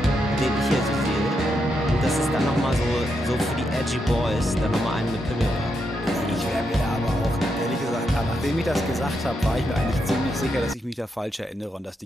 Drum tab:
CC |----------------|x---------------|----------------|----------------|
RD |x-x-x-x---------|----------------|----------------|----------------|
HH |----------------|--x-x-x-x-x-x-x-|x-x-x-x-x-x-x-x-|x-x-x-x-x-x-x-x-|
SD |---oo---o---o-oo|----o------oo--o|----o------oo--o|----o-------o--o|
T1 |---------o------|----------------|----------------|----------------|
BD |o----------o----|o-------o-oo----|o-------o-oo----|o-------o-oo----|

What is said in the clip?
äh, den ich hier so sehe. Und dass es dann nochmal so, so für die edgy Boys dann nochmal einen mit Pimmel gab. Nee, ja ich wäre mir da aber auch, ehrlich gesagt, nachdem ich das gesagt habe, war ich mir eigentlich ziemlich sicher, dass ich mich da falsch erinnere und dass die